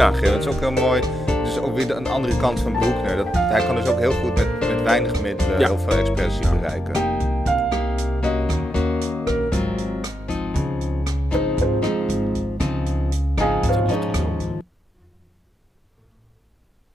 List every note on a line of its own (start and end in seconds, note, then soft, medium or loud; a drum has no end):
0.00 0.21 C2 medium
0.00 0.22 C3 medium
0.00 0.23 C4 soft
0.00 0.23 D#4 medium
0.00 0.23 A#4 medium
0.00 0.27 D#5 medium
0.00 closed hi-hat soft
0.25 0.37 D#2 loud
0.25 1.25 D#3 medium
0.25 0.72 D4 medium
0.25 0.73 G4 medium
0.25 0.78 A#4 medium
0.25 kick medium
0.25 cross-stick medium
0.25 closed hi-hat soft
0.51 0.98 D#2 medium
0.51 closed hi-hat soft
0.76 1.24 D4 soft
0.76 1.24 G4 soft
0.76 1.24 A4 medium
0.76 1.75 C5 medium
0.76 closed hi-hat soft
1.02 1.26 A#1 medium
1.02 kick soft
1.02 cross-stick medium
1.02 closed hi-hat soft
1.27 2.27 A#1 medium
1.27 2.28 A#2 medium
1.27 2.01 D4 medium
1.27 2.01 G4 soft
1.27 2.01 A4 medium
1.27 kick medium
1.27 closed hi-hat soft
1.54 closed hi-hat soft
1.80 cross-stick medium
1.80 closed hi-hat soft
2.05 2.80 D4 medium
2.05 2.80 A4 medium
2.05 2.81 C5 medium
2.05 kick soft
2.05 closed hi-hat soft
2.31 2.43 A#1 medium
2.31 3.31 A#3 medium
2.31 kick medium
2.31 closed hi-hat soft
2.57 3.04 A#1 medium
2.57 closed hi-hat soft
2.74 2.82 A5 medium
2.81 3.33 D4 soft
2.81 3.33 A4 soft
2.81 3.33 C5 soft
2.81 3.25 G5 medium
2.81 cross-stick medium
2.81 closed hi-hat soft
3.08 3.32 F2 medium
3.08 kick soft
3.08 closed hi-hat soft
3.26 3.33 G5 medium
3.34 4.33 F2 medium
3.34 4.34 F3 medium
3.34 3.88 F5 loud
3.34 kick soft
3.34 closed hi-hat soft
3.58 4.06 D4 medium
3.58 4.06 A4 medium
3.58 4.07 C5 medium
3.58 cross-stick medium
3.58 closed hi-hat soft
3.85 4.40 D5 medium
3.85 closed hi-hat soft
4.10 4.58 D4 medium
4.10 4.58 A4 medium
4.10 4.58 C5 medium
4.10 kick soft
4.10 closed hi-hat soft
4.36 4.49 A#1 medium
4.36 5.37 A#3 medium
4.36 4.91 A#4 medium
4.36 kick medium
4.36 cross-stick medium
4.36 closed hi-hat soft
4.61 5.10 A#1 medium
4.61 5.35 D4 medium
4.61 5.35 A4 medium
4.61 5.35 C5 medium
4.61 closed hi-hat soft
4.89 5.88 C5 medium
4.89 closed hi-hat soft
5.14 5.38 F2 medium
5.14 kick soft
5.14 cross-stick medium
5.14 closed hi-hat soft
5.39 5.87 F2 medium
5.39 5.88 F3 soft
5.39 5.89 D4 soft
5.39 5.89 A4 medium
5.39 5.89 C5 medium
5.39 kick medium
5.39 closed hi-hat soft
5.66 closed hi-hat soft
5.91 6.39 G1 medium
5.91 6.12 E4 medium
5.91 6.13 A#4 medium
5.91 6.13 C#5 medium
5.91 cross-stick medium
5.91 closed hi-hat soft
6.17 6.90 A#3 soft
6.17 6.90 D#4 medium
6.17 6.90 G4 medium
6.17 kick soft
6.17 closed hi-hat soft
6.42 6.54 F1 loud
6.42 7.43 F3 medium
6.42 kick medium
6.42 closed hi-hat soft
6.68 7.16 F1 medium
6.68 closed hi-hat soft
6.95 7.67 A#3 medium
6.95 7.68 D#4 medium
6.95 7.68 G4 medium
6.95 7.48 G5 medium
6.95 cross-stick medium
6.95 closed hi-hat soft
7.20 7.44 C2 medium
7.20 kick soft
7.20 closed hi-hat soft
7.45 8.45 C2 medium
7.45 8.46 C3 soft
7.45 8.26 F5 loud
7.45 kick soft
7.45 closed hi-hat soft
7.71 8.18 A#3 medium
7.71 8.19 D#4 medium
7.71 8.19 G4 medium
7.71 cross-stick medium
7.71 closed hi-hat soft
7.98 closed hi-hat soft
8.23 8.70 A#3 medium
8.23 8.70 C#4 medium
8.23 8.70 F#4 medium
8.23 9.29 D#5 medium
8.23 kick soft
8.23 closed hi-hat soft
8.49 8.61 D#2 medium
8.49 9.49 D#3 medium
8.49 kick medium
8.49 cross-stick medium
8.49 closed hi-hat soft
8.74 9.22 D#2 medium
8.74 9.47 A#3 medium
8.74 9.47 C#4 medium
8.74 9.48 F#4 medium
8.74 closed hi-hat soft
9.01 closed hi-hat soft
9.27 9.50 A#1 medium
9.27 10.25 A#4 medium
9.27 kick soft
9.27 cross-stick medium
9.27 closed hi-hat soft
9.52 10.51 G#1 medium
9.52 10.52 G#2 medium
9.52 10.03 F#3 soft
9.52 10.03 C4 medium
9.52 10.03 F4 medium
9.52 kick medium
9.52 closed hi-hat soft
9.78 closed hi-hat soft
10.04 cross-stick medium
10.04 closed hi-hat soft
10.28 11.01 F3 medium
10.28 11.02 C4 medium
10.28 11.02 D#4 medium
10.28 kick soft
10.28 closed hi-hat soft
10.54 11.28 C#2 medium
10.54 11.54 C#3 medium
10.54 kick medium
10.54 closed hi-hat soft
10.81 closed hi-hat soft
11.06 cross-stick medium
11.06 closed hi-hat soft
11.31 11.56 G#1 medium
11.31 11.78 F3 medium
11.31 11.79 C4 medium
11.31 11.79 D#4 medium
11.31 11.58 D#4 medium
11.31 11.58 G#4 medium
11.31 11.58 C5 medium
11.31 11.57 D#5 medium
11.31 kick soft
11.31 closed hi-hat soft
11.57 11.81 G#1 medium
11.57 12.57 G#2 medium
11.57 kick soft
11.57 closed hi-hat soft
11.61 11.84 C4 medium
11.61 11.85 F4 medium
11.61 11.84 G#4 medium
11.61 11.84 C5 medium
11.82 12.55 F3 medium
11.82 12.56 C4 medium
11.82 12.56 D#4 medium
11.82 12.32 G#4 medium
11.82 cross-stick medium
11.82 closed hi-hat soft
11.86 12.32 G#3 soft
11.86 12.33 D#4 soft
11.86 12.33 F4 soft
12.08 12.56 G#1 medium
12.08 closed hi-hat soft
12.35 kick soft
12.35 closed hi-hat soft
12.60 13.33 C#2 medium
12.60 13.60 C#3 medium
12.60 13.11 F3 soft
12.60 13.11 C4 medium
12.60 13.11 D#4 medium
12.60 kick medium
12.60 cross-stick medium
12.60 closed hi-hat soft
12.86 closed hi-hat soft
13.12 closed hi-hat soft
13.37 13.61 G#1 medium
13.37 13.85 F3 medium
13.37 13.85 C4 medium
13.37 13.85 D#4 medium
13.37 13.64 G#4 medium
13.37 13.64 D#5 medium
13.37 13.64 F5 medium
13.37 13.64 G#5 loud
13.37 kick soft
13.37 cross-stick medium
13.37 closed hi-hat soft
13.63 13.87 G#1 medium
13.63 14.61 G#2 soft
13.63 kick medium
13.63 closed hi-hat soft
13.69 13.90 F4 medium
13.69 13.91 C5 medium
13.69 13.90 C#5 medium
13.69 13.91 F5 medium
13.88 14.61 F3 medium
13.88 14.38 C#4 medium
13.88 14.61 D#4 medium
13.88 14.38 F4 soft
13.88 14.38 G#4 medium
13.88 14.38 C#5 medium
13.88 closed hi-hat soft
14.14 14.61 D#2 medium
14.14 cross-stick medium
14.14 closed hi-hat soft
14.40 kick soft
14.40 closed hi-hat soft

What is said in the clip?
Ja. Het is ook heel mooi. Dus ook weer een andere kant van Broekner. Dat, hij kan dus ook heel goed met, met weinig middelen Ja. heel veel expressie Ja. bereiken. Dat zijn dus triolen?